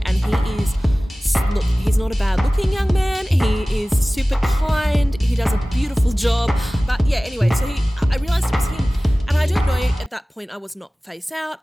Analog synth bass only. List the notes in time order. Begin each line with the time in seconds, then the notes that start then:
0.07 A#1
0.59 A#1
0.74 F1
1.25 F1
1.61 A#1
1.87 F1
2.13 F1
2.64 F1
2.79 C2
3.31 F2
3.66 D#1
4.18 F1
4.69 F1
4.84 C2
5.20 A#1
5.71 A#1
5.97 A#1
6.23 A#1
6.74 A#1
6.90 F1
7.41 A#2
7.77 G#1
8.28 A#1
8.79 A#1
8.95 F1
9.31 D#2
9.82 A#1